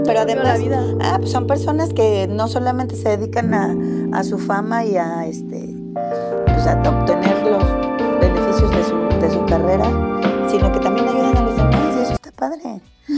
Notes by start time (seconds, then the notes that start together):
Already playing: D#3 A#3 D4 F4 A#4 D5
0.10 A4 C5
0.35 G4 A#4
0.44 G2 A#3
0.49 D4 F4
0.53 A4
3.43 F3 A3
3.47 C4 D#4
3.52 A#3 G4
5.96 D5 F5
6.11 A#4 D5
6.32 G4 A#4
6.47 A#1 A3 C4 D4 F4 D5 F5 A5 D6, kick, closed hi-hat
6.84 closed hi-hat
7.08 D4 D5
7.23 finger snap, snare, closed hi-hat
7.60 C4 C5, kick, closed hi-hat
7.83 closed hi-hat
7.99 A#3 C4 D4 A4 A#4, closed hi-hat
8.22 kick, snare
8.37 A3 A4, closed hi-hat
8.59 D2, kick, closed hi-hat
8.72 finger snap, snare, closed hi-hat
9.10 E2 G3 G4, closed hi-hat
9.33 closed hi-hat
9.48 D#2 G3 D4 F4 G4 F5 D6, closed hi-hat
9.84 A#3 A#4, closed hi-hat
10.22 C4 C5, finger snap, snare, closed hi-hat
10.59 C4 C5, kick, closed hi-hat
10.82 closed hi-hat
10.98 A#3 A#4, closed hi-hat
11.22 snare
11.33 kick, closed hi-hat
11.57 C2 D#4 D#5, closed hi-hat
11.72 finger snap, snare, closed hi-hat
12.10 G#1, closed hi-hat